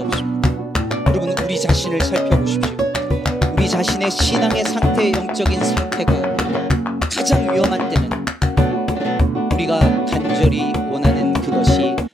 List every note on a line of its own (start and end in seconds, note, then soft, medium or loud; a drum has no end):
0.00 0.89 B2 medium
0.00 0.06 F#3 medium
0.00 0.78 B3 medium
0.00 0.07 B3 medium
0.00 0.07 D4 medium
0.00 0.75 D5 medium
0.04 0.11 F#3 medium
0.04 0.12 B3 medium
0.04 0.08 F#4 medium
0.08 0.42 B2 medium
0.08 0.12 D4 medium
0.08 0.12 F#4 medium
0.12 0.43 F#3 medium
0.12 0.43 B3 medium
0.12 0.44 D4 medium
0.12 0.44 F#4 medium
0.12 cajon slap medium
0.12 clap medium
0.28 cajon slap soft
0.43 0.59 B2 medium
0.43 0.59 F#3 medium
0.43 0.59 B3 medium
0.43 0.59 D4 medium
0.43 0.58 F#4 medium
0.43 cajon bass loud
0.43 clap medium
0.59 0.74 B3 soft
0.59 0.74 D4 soft
0.59 0.74 F#4 soft
0.75 0.91 A2 medium
0.75 muted nylon-string guitar stroke medium
0.75 cajon bass medium
0.75 cajon slap medium
0.75 clap loud
0.90 1.07 B2 medium
0.90 1.07 B3 soft
0.90 1.06 D4 soft
0.90 1.06 F#4 medium
0.90 1.07 D5 loud
0.90 clap medium
1.06 2.30 C#3 medium
1.06 1.37 C#3 medium
1.06 1.38 F3 medium
1.06 1.38 G#3 medium
1.06 1.38 B3 medium
1.06 1.38 G#4 medium
1.06 1.17 C#5 medium
1.06 cajon bass loud
1.17 1.27 D#5 medium
1.27 1.38 C#5 medium
1.38 1.52 B4 medium
1.38 muted nylon-string guitar stroke medium
1.38 cajon slap loud
1.38 clap loud
1.53 1.68 G#3 soft
1.53 1.69 B3 soft
1.53 1.69 G#4 soft
1.53 1.68 A#4 loud
1.68 1.84 F3 soft
1.68 1.84 G#3 soft
1.68 1.85 B3 soft
1.68 1.83 G#4 medium
1.68 1.85 B4 loud
1.68 cajon bass loud
1.68 clap medium
1.84 2.17 G#3 soft
1.84 2.16 B3 soft
1.84 2.14 G#4 medium
1.84 1.99 C5 loud
1.99 2.30 C#4 medium
1.99 2.15 C#5 loud
1.99 cajon bass medium
1.99 cajon slap loud
1.99 clap medium
2.16 2.32 G#3 soft
2.16 2.32 B3 soft
2.16 2.31 G#4 soft
2.16 2.31 D#5 loud
2.16 clap medium
2.31 3.56 B2 medium
2.31 2.62 B2 medium
2.31 2.63 F#3 medium
2.31 2.63 B3 medium
2.31 2.63 D4 medium
2.31 2.64 F#4 medium
2.31 2.47 D5 medium
2.31 cajon bass loud
2.46 2.62 B4 medium
2.63 2.79 A4 medium
2.63 muted nylon-string guitar stroke medium
2.63 cajon slap loud
2.63 clap medium
2.79 2.94 B3 soft
2.79 2.94 D4 soft
2.79 2.94 F#4 soft
2.79 2.95 C#5 loud
2.79 cajon slap medium
2.95 3.10 F#3 soft
2.95 3.10 B3 medium
2.95 3.10 D4 medium
2.95 3.09 F#4 medium
2.95 3.10 D5 loud
2.95 cajon slap medium
2.95 clap medium
3.10 3.42 B3 soft
3.10 3.42 D4 soft
3.10 3.40 F#4 medium
3.10 3.26 B4 loud
3.10 cajon bass medium
3.26 3.55 B3 medium
3.26 cajon bass medium
3.26 clap loud
3.41 3.58 B3 soft
3.41 3.57 D4 soft
3.41 3.57 F#4 medium
3.41 3.55 F#4 soft
3.41 cajon bass medium
3.41 clap medium
3.57 3.72 B2 medium
3.57 3.73 D3 medium
3.57 3.73 F#3 medium
3.57 3.73 A3 medium
3.57 3.73 A3 loud
3.57 3.73 B3 medium
3.57 3.72 D4 medium
3.57 3.71 F#4 loud
3.57 3.72 F#4 medium
3.57 cajon bass medium
3.72 3.89 A3 soft
3.72 3.88 A3 soft
3.72 3.89 B3 soft
3.72 3.88 D4 soft
3.72 3.87 F#4 medium
3.72 3.88 F#4 medium
3.88 4.19 A3 soft
3.88 4.19 D4 medium
3.88 4.19 F#4 medium
3.88 muted nylon-string guitar stroke medium
3.88 cajon slap loud
3.88 clap medium
4.05 4.20 A3 soft
4.05 4.20 B3 soft
4.05 4.20 F#4 soft
4.19 4.35 B2 medium
4.19 4.35 D3 medium
4.19 4.36 A3 medium
4.19 4.36 B3 medium
4.19 4.34 F#4 medium
4.19 muted nylon-string guitar stroke medium
4.19 cajon bass loud
4.19 cajon slap soft
4.19 clap medium
4.27 4.30 F#3 medium
4.27 4.30 A3 medium
4.27 4.31 D4 medium
4.27 4.31 F#4 medium
4.31 4.35 F#3 medium
4.31 4.35 A3 medium
4.31 4.35 D4 medium
4.31 4.36 F#4 medium
4.31 4.51 F#4 soft
4.35 4.51 B2 medium
4.35 4.50 F#3 medium
4.35 4.51 A3 medium
4.35 4.51 A3 soft
4.35 4.51 B3 soft
4.35 4.51 D4 loud
4.35 4.51 F#4 medium
4.50 4.66 F#3 medium
4.50 4.67 A3 medium
4.50 4.66 D4 medium
4.50 4.65 F#4 medium
4.50 muted nylon-string guitar stroke soft
4.50 cajon slap medium
4.50 clap medium
4.66 4.83 A3 soft
4.66 4.83 B3 soft
4.66 4.82 D4 medium
4.66 4.82 F#4 medium
4.66 clap medium
4.82 4.98 B2 medium
4.82 4.98 D3 medium
4.82 4.98 F#3 medium
4.82 4.98 A3 medium
4.82 4.99 B3 medium
4.82 4.98 D4 medium
4.82 4.97 F#4 loud
4.82 4.98 F#4 medium
4.82 cajon bass medium
4.98 5.14 A3 medium
4.98 5.14 A3 soft
4.98 5.14 B3 soft
4.98 5.14 D4 medium
4.98 5.13 F#4 medium
4.98 5.14 F#4 soft
5.13 5.44 A3 soft
5.13 5.45 D4 medium
5.13 5.45 F#4 medium
5.13 muted nylon-string guitar stroke medium
5.13 cajon slap loud
5.13 clap medium
5.30 5.45 A3 soft
5.30 5.45 B3 soft
5.30 5.45 F#4 soft
5.30 cajon slap soft
5.45 5.61 B2 medium
5.45 5.61 D3 medium
5.45 5.61 A3 medium
5.45 5.61 B3 medium
5.45 5.60 F#4 medium
5.45 muted nylon-string guitar stroke medium
5.45 cajon bass loud
5.45 cajon slap soft
5.45 clap medium
5.51 5.55 F#3 medium
5.51 5.55 A3 medium
5.51 5.55 D4 medium
5.51 5.56 F#4 medium
5.56 5.59 F#3 medium
5.56 5.60 A3 medium
5.56 5.60 D4 medium
5.56 5.60 F#4 medium
5.60 5.76 B2 medium
5.60 5.75 F#3 medium
5.60 5.75 A3 medium
5.60 5.76 A3 soft
5.60 5.76 B3 soft
5.60 5.76 D4 medium
5.60 5.76 F#4 medium
5.60 5.76 F#4 soft
5.76 5.91 F#3 medium
5.76 5.92 A3 medium
5.76 5.91 D4 medium
5.76 muted nylon-string guitar stroke medium
5.76 cajon bass medium
5.76 cajon slap medium
5.76 clap medium
5.91 6.07 A3 soft
5.91 6.08 A3 soft
5.91 6.08 B3 soft
5.91 6.08 D4 soft
5.91 6.07 F#4 medium
5.91 6.07 F#4 soft
5.91 clap medium
6.07 6.38 F#2 medium
6.07 6.38 C#3 medium
6.07 6.38 F#3 medium
6.07 6.39 A#3 loud
6.07 6.38 C#4 loud
6.07 6.37 F#4 loud
6.07 muted nylon-string guitar stroke medium
6.07 cajon bass medium
6.30 6.33 C#3 soft
6.30 6.33 F#3 soft
6.30 6.33 A#3 soft
6.30 6.34 C#4 soft
6.30 6.34 F#4 soft
6.34 6.38 C#3 medium
6.34 6.38 F#3 medium
6.34 6.38 A#3 medium
6.34 6.39 C#4 medium
6.34 6.39 F#4 medium
6.38 6.54 F#2 medium
6.38 6.54 C#3 medium
6.38 6.43 C#3 medium
6.38 6.54 F#3 medium
6.38 6.42 F#3 medium
6.38 6.54 A#3 medium
6.38 6.42 A#3 medium
6.38 6.41 C#4 medium
6.38 6.53 C#4 medium
6.38 6.40 F#4 medium
6.38 6.53 F#4 medium
6.38 cajon slap loud
6.38 clap medium
6.44 6.47 C#3 medium
6.44 6.47 F#3 medium
6.44 6.48 A#3 medium
6.44 6.48 C#4 medium
6.44 6.49 F#4 medium
6.48 6.52 C#3 medium
6.48 6.52 F#3 medium
6.48 6.52 A#3 medium
6.48 6.52 C#4 medium
6.48 6.53 F#4 medium
6.53 6.68 F#2 medium
6.53 6.68 C#3 medium
6.53 6.69 F#3 medium
6.53 6.69 F#3 soft
6.53 6.69 A#3 medium
6.53 6.70 A#3 soft
6.53 6.69 C#4 medium
6.53 6.70 C#4 soft
6.53 6.69 F#4 soft
6.53 6.69 F#4 loud
6.69 7.00 F#2 medium
6.69 7.00 C#3 medium
6.69 7.01 F#3 medium
6.69 7.01 A#3 medium
6.69 7.01 C#4 medium
6.69 7.01 F#4 medium
6.69 muted nylon-string guitar stroke medium
6.69 cajon bass loud
6.69 clap medium
7.01 muted nylon-string guitar stroke medium
7.01 cajon bass medium
7.01 cajon slap medium
7.01 clap medium
7.16 7.33 F#3 soft
7.16 7.33 A#3 soft
7.16 7.32 C#4 soft
7.16 7.32 F#4 medium
7.16 clap medium
7.32 7.63 F#2 medium
7.32 7.64 C#3 loud
7.32 7.64 F#3 loud
7.32 7.64 A#3 medium
7.32 7.63 C#4 loud
7.32 7.62 F#4 loud
7.32 muted nylon-string guitar stroke medium
7.32 cajon bass loud
7.56 7.59 C#3 soft
7.56 7.59 F#3 soft
7.56 7.59 A#3 soft
7.56 7.60 C#4 soft
7.56 7.60 F#4 medium
7.60 7.63 C#3 medium
7.60 7.64 F#3 medium
7.60 7.64 A#3 medium
7.60 7.64 C#4 medium
7.60 7.64 F#4 medium
7.60 7.66 F#4 medium
7.60 cajon slap loud
7.64 7.79 F#2 medium
7.64 7.79 C#3 medium
7.64 7.69 C#3 medium
7.64 7.80 F#3 medium
7.64 7.68 F#3 soft
7.64 7.80 A#3 medium
7.64 7.68 A#3 medium
7.64 7.67 C#4 soft
7.64 7.79 C#4 medium
7.64 7.78 F#4 medium
7.64 7.71 F#4 medium
7.64 clap medium
7.70 7.74 C#3 medium
7.70 7.74 F#3 medium
7.70 7.74 A#3 medium
7.70 7.75 C#4 medium
7.70 7.75 F#4 medium
7.75 7.78 C#3 medium
7.75 7.79 F#3 medium
7.75 7.79 A#3 medium
7.75 7.79 C#4 medium
7.75 7.80 F#4 medium
7.79 7.94 F#2 medium
7.79 7.94 C#3 medium
7.79 7.94 F#3 medium
7.79 7.95 F#3 soft
7.79 7.95 A#3 medium
7.79 7.95 A#3 soft
7.79 7.95 C#4 soft
7.79 7.95 C#4 medium
7.79 7.95 F#4 soft
7.79 7.95 F#4 medium
7.79 cajon slap soft
7.95 8.26 F#2 medium
7.95 8.26 C#3 medium
7.95 8.26 F#3 medium
7.95 8.26 A#3 medium
7.95 8.27 C#4 medium
7.95 8.27 F#4 medium
7.95 muted nylon-string guitar stroke medium
7.95 cajon bass medium
7.95 clap medium
8.11 cajon slap medium
8.27 muted nylon-string guitar stroke medium
8.27 cajon slap medium
8.27 clap medium
8.42 8.56 F#3 soft
8.42 8.57 A#3 medium
8.42 8.57 C#4 medium
8.42 8.57 F#4 medium
8.42 cajon bass medium
8.42 clap medium
8.57 8.72 B2 medium
8.57 8.73 D3 medium
8.57 8.72 F#3 loud
8.57 8.73 A3 medium
8.57 8.73 B3 medium
8.57 8.72 D4 loud
8.57 8.72 F#4 loud
8.57 8.72 F#4 medium
8.57 cajon bass loud
8.73 8.89 A3 medium
8.73 8.88 A3 soft
8.73 8.88 B3 medium
8.73 8.88 D4 medium
8.73 8.88 F#4 medium
8.88 8.95 A3 medium
8.88 8.95 D4 medium
8.88 8.95 F#4 medium
8.88 muted nylon-string guitar stroke medium
8.88 cajon slap loud
8.95 8.99 F#3 medium
8.95 8.99 A3 medium
8.95 8.99 D4 medium
8.95 9.00 F#4 medium
9.00 9.03 F#3 medium
9.00 9.03 A3 medium
9.00 9.04 D4 medium
9.00 9.04 F#4 medium
9.04 9.18 B2 loud
9.04 9.19 F#3 medium
9.04 9.18 A3 loud
9.04 9.20 A3 soft
9.04 9.20 B3 soft
9.04 9.19 D4 loud
9.04 9.19 F#4 soft
9.04 9.20 F#4 loud
9.19 9.35 B2 medium
9.19 9.35 D3 medium
9.19 9.35 A3 medium
9.19 9.35 B3 medium
9.19 9.34 F#4 medium
9.19 muted nylon-string guitar stroke medium
9.19 cajon bass loud
9.19 cajon slap soft
9.35 9.50 A3 soft
9.35 9.50 B3 soft
9.35 9.51 D4 medium
9.35 9.50 F#4 medium
9.50 9.80 F#3 medium
9.50 9.81 A3 medium
9.50 9.81 D4 medium
9.50 9.82 F#4 medium
9.50 muted nylon-string guitar stroke medium
9.50 cajon bass medium
9.50 cajon slap loud
9.66 9.81 A3 soft
9.66 9.82 B3 soft
9.66 9.81 F#4 medium
9.66 cajon slap soft
9.81 9.96 B2 loud
9.81 9.96 B2 medium
9.81 9.97 D3 medium
9.81 9.96 F#3 loud
9.81 9.97 A3 loud
9.81 9.97 A3 medium
9.81 9.97 B3 medium
9.81 9.97 D4 loud
9.81 9.96 F#4 loud
9.81 9.96 F#4 medium
9.81 cajon bass loud
9.97 10.13 A3 medium
9.97 10.13 A3 soft
9.97 10.13 B3 medium
9.97 10.12 D4 medium
9.97 10.11 F#4 medium
9.97 10.12 F#4 medium
10.12 10.18 A3 medium
10.12 10.19 D4 medium
10.12 10.19 F#4 medium
10.12 muted nylon-string guitar stroke medium
10.12 cajon slap loud
10.19 10.23 F#3 medium
10.19 10.23 A3 medium
10.19 10.23 D4 medium
10.19 10.23 F#4 medium
10.24 10.28 F#3 medium
10.24 10.28 A3 medium
10.24 10.28 D4 medium
10.24 10.28 F#4 medium
10.28 10.42 B2 loud
10.28 10.43 F#3 medium
10.28 10.43 A3 loud
10.28 10.44 A3 soft
10.28 10.44 B3 soft
10.28 10.43 D4 loud
10.28 10.43 F#4 medium
10.28 10.44 F#4 loud
10.28 cajon slap soft
10.43 10.59 B2 medium
10.43 10.59 D3 medium
10.43 10.59 A3 medium
10.43 10.58 B3 medium
10.43 10.57 F#4 medium
10.43 muted nylon-string guitar stroke medium
10.43 cajon bass loud
10.58 10.73 A3 soft
10.58 10.74 A3 medium
10.58 10.73 B3 medium
10.58 10.74 D4 medium
10.58 10.74 F#4 soft
10.58 10.74 F#4 medium
10.74 11.04 F#3 medium
10.74 11.05 A3 medium
10.74 11.05 D4 medium
10.74 11.05 F#4 medium
10.74 muted nylon-string guitar stroke medium
10.74 cajon slap loud
10.89 11.05 A3 soft
10.89 11.05 B3 soft
10.89 11.04 F#4 soft
11.04 11.20 F#2 medium
11.04 11.35 F#2 medium
11.04 11.20 C#3 medium
11.04 11.35 C#3 medium
11.04 11.36 F#3 medium
11.04 11.20 F#3 loud
11.04 11.20 A#3 loud
11.04 11.36 A#3 medium
11.04 11.35 C#4 medium
11.04 11.20 C#4 medium
11.04 11.34 F#4 medium
11.04 11.19 F#4 loud
11.04 cajon bass loud
11.20 11.35 F#3 medium
11.20 11.35 A#3 medium
11.20 11.36 C#4 medium
11.20 11.35 F#4 medium
11.35 11.41 C#3 soft
11.35 11.41 F#3 medium
11.35 11.39 A#3 soft
11.35 11.41 C#4 soft
11.35 11.38 F#4 soft
11.35 11.42 F#4 medium
11.35 muted nylon-string guitar stroke medium
11.35 cajon slap loud
11.42 11.45 C#3 medium
11.42 11.45 F#3 medium
11.42 11.46 A#3 medium
11.42 11.46 C#4 medium
11.42 11.46 F#4 medium
11.46 11.50 C#3 medium
11.46 11.50 F#3 medium
11.46 11.51 A#3 medium
11.46 11.50 C#4 medium
11.46 11.51 F#4 medium
11.51 11.66 F#2 medium
11.51 11.66 C#3 medium
11.51 11.66 F#3 medium
11.51 11.67 F#3 medium
11.51 11.66 A#3 medium
11.51 11.67 A#3 medium
11.51 11.67 C#4 medium
11.51 11.67 F#4 medium
11.67 11.82 F#2 medium
11.67 11.82 C#3 loud
11.67 11.83 F#3 medium
11.67 11.83 A#3 loud
11.67 11.82 C#4 loud
11.67 11.82 F#4 loud
11.67 muted nylon-string guitar stroke medium
11.67 cajon bass loud
11.82 11.96 F#3 soft
11.82 11.98 F#3 medium
11.82 11.97 A#3 soft
11.82 11.98 A#3 medium
11.82 11.97 C#4 medium
11.82 11.98 C#4 medium
11.82 11.97 F#4 medium
11.82 11.98 F#4 medium
11.97 12.08 F#3 soft
11.97 12.08 A#3 medium
11.97 12.08 C#4 medium
11.97 12.08 F#4 medium
11.97 muted nylon-string guitar stroke medium
11.97 cajon slap loud